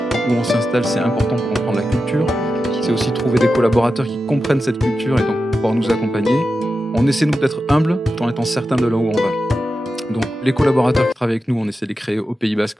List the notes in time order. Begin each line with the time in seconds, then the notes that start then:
Already playing: F3 B3 D4 F4 A4 B4 D5 E5
0.11 B3 F5, cajon slap
0.30 B4, cajon slap
0.47 D4 D5
0.66 cajon slap
0.83 B2 G3 A3 G4 A4 B4 D5, cajon slap
0.89 B3
1.02 cajon slap
1.19 A3, cajon bass
1.38 D4, cajon slap
1.55 B2, cajon slap
1.74 B4, cajon slap
1.92 A3, cajon bass
2.11 cajon slap
2.27 B2 B3 G4 A4 B4 D5, cajon bass, cajon slap
2.47 cajon slap
2.64 A3, cajon slap
2.83 D4, cajon slap
3.00 B2, cajon slap
3.19 cajon slap
3.37 A3 C5, cajon slap
3.55 cajon slap
3.73 A2, cajon bass
3.91 cajon slap
4.09 E4
4.27 cajon slap
4.44 A3, cajon slap
4.63 cajon slap
4.81 C4 A4, cajon bass
5.00 cajon slap
5.17 A2 G4, cajon bass
5.36 cajon slap
5.53 E4, cajon bass
5.72 cajon slap
5.84 B4
5.90 A3 A4, cajon slap
6.09 cajon slap
6.25 B4, cajon slap
6.44 cajon slap
6.61 E3, cajon slap
6.79 cajon slap
6.97 A4, cajon bass
7.15 cajon slap
7.33 A3, cajon slap
7.51 cajon slap
7.69 E4, cajon bass
7.88 cajon slap
8.06 E3, cajon bass
8.24 cajon slap
8.42 A4, cajon slap
8.60 cajon slap
8.78 A3, cajon slap
8.96 cajon slap
9.14 B4, cajon slap
9.32 cajon slap
9.49 B3 D4 F4 D5, cajon bass
9.68 cajon slap
9.86 F4
10.05 cajon slap
10.22 D4, cajon slap
10.41 cajon slap
10.58 D4 A4, cajon bass
10.77 cajon slap
10.95 D4 F4 C5 D5, cajon bass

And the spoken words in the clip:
où on s'installe, c'est important pour comprendre la culture. C'est aussi trouver des collaborateurs qui comprennent cette culture et donc pour nous accompagner. On essaie, nous, d'être humbles tout en étant certains de là où on va. Donc, les collaborateurs qui travaillent avec nous, on essaie de les créer au Pays Basque